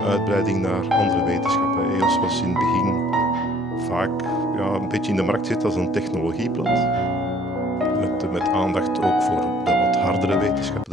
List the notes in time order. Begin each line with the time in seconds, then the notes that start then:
Already playing: A2 A5
0.08 A3
0.36 E3
0.65 B3
0.91 C#4 G5
1.22 B3
1.46 C#4 C#6
1.78 B3
2.02 E2 A#5
2.31 B2
2.56 E3 B5
2.86 B3
3.13 E2 A#5
3.43 B2
3.71 E3
3.99 B3
4.26 D#4 G#5
4.59 B3
4.91 D#4
5.21 B3
5.51 D#4
5.82 B3
6.10 E3
6.39 B2
6.66 B1 F5
6.96 F#2
7.26 F#3
7.56 B3
7.81 D#4 D#5
8.13 B3
8.41 D#4 G#5
8.75 B3
9.02 D#4 F#5
9.37 B3
9.67 F#3 F5
10.01 F#2
10.32 C#2 D#5
10.68 G#2